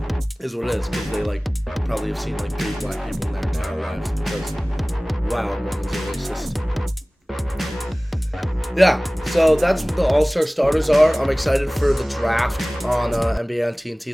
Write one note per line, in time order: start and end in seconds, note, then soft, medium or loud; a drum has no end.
0.10 0.19 G#1 loud
0.10 kick loud
0.21 shaker medium
0.31 closed hi-hat medium
0.63 1.02 B1 loud
0.72 kick medium
0.72 closed hi-hat medium
0.83 closed hi-hat soft
0.93 snare loud
0.93 clap medium
1.04 1.23 G#1 loud
1.14 closed hi-hat medium
1.25 kick medium
1.46 kick loud
1.55 closed hi-hat medium
1.67 1.75 D#2 medium
1.76 1.86 G#1 medium
1.76 kick loud
1.87 2.48 G#1 loud
1.97 closed hi-hat medium
2.39 kick medium
2.39 closed hi-hat medium
2.50 2.79 G#1 medium
2.50 closed hi-hat soft
2.60 snare loud
2.60 clap medium
2.80 3.21 F#1 loud
2.80 closed hi-hat medium
2.92 shaker medium
3.13 shaker medium
3.22 3.41 G#1 loud
3.22 kick loud
3.22 closed hi-hat medium
3.43 3.52 G#1 medium
3.43 kick loud
3.54 3.94 D#2 medium
3.54 shaker medium
3.64 closed hi-hat medium
3.96 4.36 G#1 loud
4.05 kick medium
4.05 closed hi-hat medium
4.17 closed hi-hat soft
4.26 snare loud
4.26 clap medium
4.38 4.66 G#1 loud
4.47 closed hi-hat medium
4.47 shaker medium
4.58 kick medium
4.68 4.87 G#1 loud
4.79 kick loud
4.89 5.08 A#1 loud
4.89 closed hi-hat medium
5.10 5.19 B1 loud
5.10 kick loud
5.21 5.82 B1 loud
5.30 closed hi-hat medium
5.72 kick medium
5.72 closed hi-hat medium
5.83 6.12 B1 loud
5.83 closed hi-hat soft
5.93 snare loud
5.93 clap medium
6.14 6.54 F#1 loud
6.14 closed hi-hat medium
6.25 shaker medium
6.46 shaker medium
6.55 6.75 B1 loud
6.55 kick loud
6.55 closed hi-hat medium
6.76 6.86 B1 loud
6.76 kick loud
6.88 shaker medium
6.97 closed hi-hat medium
7.29 7.69 C#2 loud
7.39 kick medium
7.39 closed hi-hat medium
7.50 closed hi-hat soft
7.60 snare loud
7.60 clap medium
7.71 7.90 B1 loud
7.80 closed hi-hat medium
7.92 kick medium
8.13 kick loud
8.22 closed hi-hat medium
8.33 8.41 F#2 loud
8.43 8.52 B1 loud
8.43 kick loud
8.54 9.15 B1 loud
8.64 closed hi-hat medium
9.05 kick medium
9.05 closed hi-hat medium
9.17 9.46 B1 medium
9.17 closed hi-hat soft
9.26 snare loud
9.26 clap medium
9.47 9.87 F#1 medium
9.47 closed hi-hat medium
9.58 shaker medium
9.79 shaker medium
9.89 10.08 B1 loud
9.89 kick loud
9.89 closed hi-hat medium
10.10 10.19 B1 medium
10.10 kick loud
10.21 shaker medium
10.31 closed hi-hat medium
10.42 shaker medium
10.63 11.02 F#1 medium
10.72 kick medium
10.72 closed hi-hat medium
10.83 closed hi-hat soft
10.83 shaker medium
10.93 snare loud
10.93 clap medium
11.04 11.44 C#2 loud
11.14 closed hi-hat medium
11.14 shaker medium
11.25 kick medium
11.46 kick loud
11.55 closed hi-hat medium
11.67 11.75 C#2 loud
11.76 11.86 C#2 loud
11.76 kick loud
11.76 crash medium
11.87 12.48 C#2 loud
11.97 closed hi-hat medium
12.39 kick medium
12.39 closed hi-hat medium
12.50 12.79 C#2 loud
12.50 closed hi-hat soft
12.60 snare loud
12.60 clap loud
12.80 13.21 B1 loud
12.80 closed hi-hat medium
12.92 shaker medium
13.13 shaker medium
13.22 13.37 C#2 medium
13.22 kick loud
13.22 closed hi-hat medium